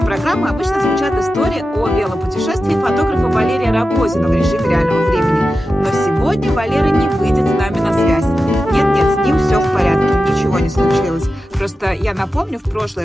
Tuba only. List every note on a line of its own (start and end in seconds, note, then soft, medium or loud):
2.62 2.78 G2 loud
3.13 3.46 E2 medium
3.64 3.81 A2 loud
4.14 4.47 E2 loud
4.65 4.81 D2 loud
5.16 5.48 D2 loud
5.66 5.83 G1 loud
6.16 6.50 D2 medium
6.67 7.01 G1 loud
7.17 7.51 D2 loud
7.69 8.03 A1 medium
8.21 8.54 E2 medium
8.71 9.04 D2 loud
9.22 9.55 D2 loud
9.73 10.06 G1 loud
10.25 10.58 D2 medium
10.75 10.99 G1 medium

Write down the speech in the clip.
программы обычно звучат истории о велопутешествии фотографа Валерия Рогозина в режиме реального времени. Но сегодня Валера не выйдет с нами на связь. Нет-нет, с ним все в порядке, ничего не случилось. Просто я напомню, в прошлый